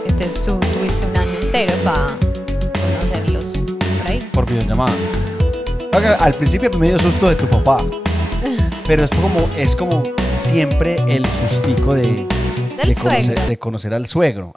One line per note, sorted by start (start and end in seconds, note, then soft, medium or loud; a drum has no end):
0.00 0.11 A4 loud
0.09 0.19 E2 loud
0.09 0.22 B3 loud
0.09 0.64 B4 loud
0.09 kick loud
0.09 closed hi-hat medium
0.22 0.33 D4 medium
0.22 snare soft
0.22 closed hi-hat soft
0.36 0.55 E1 medium
0.36 0.47 E4 medium
0.36 closed hi-hat medium
0.49 0.60 B3 medium
0.49 closed hi-hat soft
0.62 0.72 E2 medium
0.62 0.75 G4 loud
0.62 0.89 A4 medium
0.62 snare loud
0.62 closed hi-hat medium
0.75 0.82 B3 medium
0.75 closed hi-hat soft
0.89 1.08 E1 loud
0.89 1.00 G4 medium
0.89 1.70 A4 loud
0.89 open hi-hat medium
0.89 mid tom medium
1.02 1.09 G4 medium
1.02 closed hi-hat soft
1.15 1.25 F#2 loud
1.15 1.22 F#3 loud
1.15 kick loud
1.15 closed hi-hat medium
1.15 crash medium
1.29 1.35 F#3 medium
1.29 closed hi-hat soft
1.42 1.52 F#1 loud
1.42 1.46 C#4 loud
1.42 closed hi-hat loud
1.55 1.59 F#3 loud
1.55 closed hi-hat soft
1.68 1.87 F#2 medium
1.68 1.73 C#4 medium
1.68 2.24 B4 loud
1.68 snare loud
1.68 closed hi-hat medium
1.82 1.86 F#3 medium
1.82 closed hi-hat soft
1.95 2.05 F#1 medium
1.95 2.02 F#3 medium
1.95 closed hi-hat medium
2.08 2.12 A3 medium
2.08 closed hi-hat soft
2.22 2.31 F#2 loud
2.22 2.28 F#3 loud
2.22 3.03 C#5 loud
2.22 kick loud
2.22 closed hi-hat medium
2.35 2.42 F#3 medium
2.35 closed hi-hat soft
2.48 2.67 F#1 medium
2.48 2.52 C#4 loud
2.48 closed hi-hat loud
2.61 2.65 F#3 loud
2.61 closed hi-hat soft
2.75 2.94 F#2 loud
2.75 2.79 C#4 medium
2.75 snare loud
2.75 closed hi-hat medium
2.75 mid tom medium
2.88 2.92 F#3 medium
2.88 closed hi-hat soft
3.01 3.11 F#1 loud
3.01 3.08 F#3 medium
3.01 3.27 A4 medium
3.01 open hi-hat medium
3.15 3.19 A3 medium
3.15 closed hi-hat soft
3.15 mid tom medium
3.28 3.37 F#2 loud
3.28 3.35 F#3 loud
3.28 4.30 F#4 medium
3.28 kick loud
3.28 closed hi-hat medium
3.41 3.48 F#3 medium
3.41 closed hi-hat soft
3.54 3.64 F#1 loud
3.54 3.58 C#4 loud
3.54 closed hi-hat medium
3.68 3.72 F#3 loud
3.68 closed hi-hat soft
3.81 4.00 F#2 medium
3.81 3.85 C#4 medium
3.81 snare loud
3.81 closed hi-hat medium
3.94 3.98 F#3 medium
3.94 closed hi-hat soft
4.08 4.17 F#1 medium
4.08 4.14 F#3 medium
4.08 closed hi-hat loud
4.21 4.25 A3 medium
4.21 closed hi-hat soft
4.34 4.43 F#2 loud
4.34 4.41 F#3 loud
4.34 kick loud
4.34 closed hi-hat medium
4.47 4.54 F#3 medium
4.47 snare soft
4.47 closed hi-hat soft
4.61 4.80 F#1 medium
4.61 4.65 C#4 loud
4.61 closed hi-hat medium
4.74 4.78 F#3 loud
4.74 closed hi-hat soft
4.87 5.06 F#2 loud
4.87 4.91 C#4 medium
4.87 5.42 A4 medium
4.87 snare loud
4.87 closed hi-hat medium
5.00 5.04 F#3 medium
5.00 closed hi-hat soft
5.13 5.23 F#1 loud
5.13 5.20 F#3 medium
5.13 open hi-hat medium
5.13 mid tom medium
5.27 5.31 A3 medium
5.27 closed hi-hat soft
5.40 5.50 E2 loud
5.40 5.47 E4 loud
5.40 5.95 B4 loud
5.40 kick loud
5.40 closed hi-hat medium
5.53 5.60 E4 medium
5.53 closed hi-hat soft
5.67 5.76 E1 loud
5.67 5.71 B4 loud
5.67 closed hi-hat loud
5.80 5.84 E4 loud
5.80 closed hi-hat soft
5.93 6.12 E2 medium
5.93 5.97 B4 medium
5.93 6.19 C#5 loud
5.93 snare loud
5.93 closed hi-hat medium
6.06 6.11 E4 medium
6.06 closed hi-hat soft
6.19 6.29 E1 medium
6.19 6.27 E4 medium
6.19 7.22 B4 loud
6.19 closed hi-hat medium
6.33 6.37 G#4 medium
6.33 closed hi-hat soft
6.46 6.56 E2 loud
6.46 6.53 E4 loud
6.46 kick loud
6.46 closed hi-hat medium
6.59 6.66 E4 medium
6.59 closed hi-hat soft
6.73 6.92 E1 medium
6.73 6.77 B4 loud
6.73 closed hi-hat loud
6.86 6.90 E4 loud
6.86 closed hi-hat soft
6.99 7.18 E2 loud
6.99 7.03 B4 medium
6.99 snare loud
6.99 closed hi-hat medium
6.99 mid tom loud
7.13 7.17 E4 medium
7.13 closed hi-hat soft
7.26 7.35 E1 loud
7.26 7.33 E4 medium
7.26 7.54 B4 loud
7.26 open hi-hat medium
7.39 7.43 G#4 medium
7.39 closed hi-hat soft
7.39 mid tom medium
7.52 7.62 E2 loud
7.52 7.59 E4 loud
7.52 8.59 G#4 medium
7.52 kick loud
7.52 closed hi-hat medium
7.65 7.72 E4 medium
7.65 closed hi-hat soft
7.79 7.88 E1 loud
7.79 7.83 B4 loud
7.79 closed hi-hat medium
7.92 7.96 E4 loud
7.92 closed hi-hat soft
8.05 8.24 E2 medium
8.05 8.10 B4 medium
8.05 snare loud
8.05 closed hi-hat medium
8.19 8.23 E4 medium
8.19 closed hi-hat soft
8.32 8.42 E1 medium
8.32 8.39 E4 medium
8.32 closed hi-hat medium
8.45 8.49 G#4 medium
8.45 closed hi-hat soft
8.58 8.68 E2 loud
8.58 8.65 E4 loud
8.58 kick loud
8.58 closed hi-hat medium
8.72 8.78 E4 medium
8.72 snare soft
8.72 closed hi-hat soft
8.85 9.04 E1 medium
8.85 8.89 B4 loud
8.85 closed hi-hat medium
8.98 9.02 E4 loud
8.98 closed hi-hat soft
9.11 9.31 E2 medium
9.11 9.62 G#4 medium
9.11 9.16 B4 medium
9.11 snare loud
9.11 closed hi-hat medium
9.25 9.29 E4 medium
9.25 closed hi-hat soft
9.38 9.48 E1 loud
9.38 9.45 E4 medium
9.38 open hi-hat medium
9.38 mid tom loud
9.51 9.55 G#4 medium
9.51 closed hi-hat soft
9.65 9.74 B1 loud
9.65 9.71 B3 loud
9.65 10.20 B4 loud
9.65 kick loud
9.65 closed hi-hat medium
9.78 9.85 B3 medium
9.78 closed hi-hat soft
9.91 10.01 B2 loud
9.91 9.95 F#4 loud
9.91 closed hi-hat medium
10.05 10.09 B3 loud
10.05 closed hi-hat soft
10.18 10.37 B1 medium
10.18 10.22 F#4 medium
10.18 10.73 C#5 loud
10.18 snare loud
10.18 closed hi-hat medium
10.31 10.35 B3 medium
10.31 closed hi-hat soft
10.45 10.54 B2 medium
10.45 10.51 B3 medium
10.45 closed hi-hat medium
10.58 10.62 D4 medium
10.58 closed hi-hat soft
10.71 10.81 B1 loud
10.71 10.78 B3 loud
10.71 11.52 D5 loud
10.71 kick loud
10.71 closed hi-hat medium
10.84 10.91 B3 medium
10.84 closed hi-hat soft
10.98 11.17 B2 medium
10.98 11.02 F#4 loud
10.98 closed hi-hat medium
11.11 11.15 B3 loud
11.11 closed hi-hat soft
11.24 11.43 B1 loud
11.24 11.28 F#4 medium
11.24 snare loud
11.24 closed hi-hat medium
11.24 mid tom loud
11.37 11.41 B3 medium
11.37 closed hi-hat soft
11.51 11.60 B2 loud
11.51 11.57 B3 medium
11.51 11.79 B4 loud
11.51 open hi-hat medium
11.64 11.68 D4 medium
11.64 closed hi-hat soft
11.64 mid tom loud
11.77 11.87 B1 loud
11.77 11.84 B3 loud
11.77 12.84 F#4 medium
11.77 kick loud
11.77 closed hi-hat medium
11.91 11.97 B3 medium
11.91 closed hi-hat soft
12.04 12.13 B2 loud
12.04 12.08 F#4 loud
12.04 closed hi-hat medium
12.17 12.21 B3 loud
12.17 closed hi-hat soft
12.30 12.49 B1 medium
12.30 12.35 F#4 medium
12.30 snare loud
12.30 closed hi-hat medium
12.44 12.48 B3 medium
12.44 closed hi-hat soft
12.57 12.67 B2 medium
12.57 12.64 B3 medium
12.57 closed hi-hat medium
12.70 12.74 D4 medium
12.70 closed hi-hat soft
12.84 12.93 B1 loud
12.84 12.90 B3 loud
12.84 kick loud
12.84 closed hi-hat medium
12.97 13.04 B3 medium
12.97 snare soft
12.97 closed hi-hat soft
13.10 13.29 B2 medium
13.10 13.14 F#4 loud
13.10 closed hi-hat medium
13.23 13.27 B3 loud
13.23 closed hi-hat soft
13.37 13.48 B1 loud
13.37 13.41 F#4 medium
13.37 13.48 A4 medium
13.37 snare loud
13.37 closed hi-hat medium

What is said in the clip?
Entonces tú tuviste un año entero para conocerlos por ahí. Por videollamada. Claro que al principio me dio susto de tu papá. Pero es como, es como siempre el sustico de, Del de, conocer, suegro. de conocer al suegro.